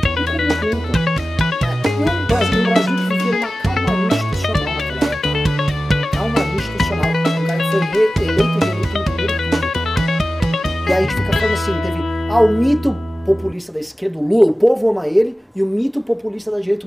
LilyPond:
<<
  \new Staff \with { instrumentName = "Clean electric guitar" } { \time 5/4 \key e \major \tempo 4 = 133 cis''16 b'16 cis''16 b'8 cis''16 b'16 a'16 b'16 cis''16 dis''8 b'16 cis''16 dis''8 gis'8 b'8 | cis''16 a'16 a'16 cis''16 e''16 b'8 cis''8 gis'16 a'8 fis'16 a'16 cis''8 e''16 cis''16 b'16 dis''16 | d''16 a'16 cis''16 b'8 cis''16 b'16 a'16 b'16 cis''16 d''8 b'16 cis''16 d''8 a'8 b'8 | b'16 gis'16 gis'16 b'16 e''16 b'8 cis''8 gis'16 b'8 gis'16 b'16 dis''8 e''16 cis''16 b'16 dis''16 |
cis''16 b'16 cis''16 b'8 cis''16 b'16 a'16 b'16 cis''16 dis''8 b'16 cis''16 dis''8 gis'8 b'8 | <e' gis' b' e''>1~ <e' gis' b' e''>4 | }
  \new Staff \with { instrumentName = "Fingered electric bass" } { \clef bass \time 5/4 \key e \major e,4. e,8 e8 e,8 e16 r16 b,8 gis,8 fis,8 | fis,8 fis2 r8 fis,8 fis8 a,8 fis,8 | d,4. d,8 d8 d,8 d16 r16 d,4 a,,8 | e,8 e2 r8 e,8 e8 gis,8 e,8 |
e,4. e,8 e8 e,8 e16 r16 e,4 b,,8 | e,1~ e,4 | }
  \new DrumStaff \with { instrumentName = "Drums" } \drummode { \time 5/4 <bd cymr>8 cymr8 <cymr sn>8 cymr8 <bd cymr>8 <bd cymr sn>8 <bd cymr>8 <bd cymr>8 <cymr sn>8 <bd cymr sn>8 | <cymc bd>8 <bd cymr sn>8 <cymr sn>8 <cymr sn>8 <cymr sn>8 cymr8 <bd cymr>8 <bd cymr>8 <cymr sn>8 <bd cymr sn>8 | <bd cymr>8 cymr8 <cymr sn>8 <cymr sn>8 <bd cymr>8 <bd cymr>8 <bd cymr>8 <bd cymr sn>8 <cymr sn>8 <bd cymr sn>8 | <bd cymr>8 <bd cymr>8 <cymr sn>8 cymr8 <cymr sn>8 <cymr sn>8 <bd cymr sn>8 <bd cymr sn>8 <cymr sn>8 <bd cymr sn>8 |
<bd cymr>8 cymr8 <cymr sn>8 cymr8 <bd cymr sn>8 <bd cymr>8 <bd cymr>8 <bd cymr sn>8 \tuplet 3/2 { sn8 toml8 tomfh8 } | <cymc bd>4 r4 r4 r4 r4 | }
>>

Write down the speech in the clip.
e com o Bill Clinton. É, e um Brasil, um Brasil que vivia numa calmaria institucional naquela época. Calmaria institucional. Um cara que foi re- eleito e reeleito no primeiro turno. E aí a gente fica falando assim, teve ah, o mito populista da esquerda, o Lula, o povo ama ele, e o mito populista da direita,